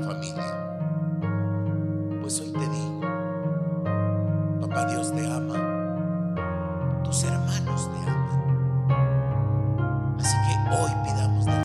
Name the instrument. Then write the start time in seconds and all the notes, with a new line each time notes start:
harp
Already playing: G#2 D#3 D#4 C5 C#5 D#5 F5
0.35 F3 C5 D#5
0.80 D#3
1.21 G#2 A#4 C#5
1.66 D#3
2.11 D#4
2.54 D#3 G#4 C5
3.01 F3 A#4 C#5
3.43 D#3
3.85 G#2 C5 D#5
4.27 D#3
4.70 D#4 C#5 F5
5.12 D#3
5.53 F3 C5 D#5
5.96 D#3
6.36 F2 A#4 C#5
6.81 C3
7.23 F4
7.66 C3 G#4 C5
8.06 C#3 G4 A#4
8.48 C3
8.89 C#2 G#4 C#5
9.31 G#2
9.78 F4
10.23 G#2 G5 A#5
10.65 A#2 F5 G#5
11.07 G#2
11.46 D#2 D#5 G5